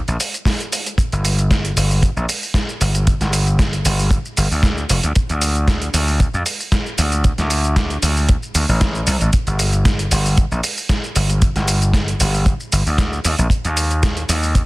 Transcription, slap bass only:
0.08 A#1
1.13 G1
1.77 G1
2.17 A#1
2.81 G1
3.21 G1
3.85 G1
4.37 G1
4.51 D2
4.90 F1
5.04 D2
5.30 D2
5.94 D2
6.34 F2
6.99 D2
7.38 D2
8.03 D2
8.55 D2
8.69 A1
9.07 C2
9.21 A1
9.47 G1
10.12 G1
10.51 A#1
11.16 G1
11.56 G1
12.20 G1
12.73 G1
12.86 D2
13.25 D#2
13.39 A#1
13.65 D#2
14.29 D#2

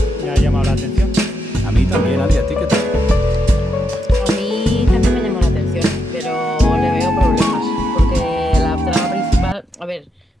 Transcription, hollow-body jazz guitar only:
1.93 A3 B3 E4 G#4
2.71 A3 B3 E4 G#4
5.04 A3 B3 E4 G#4

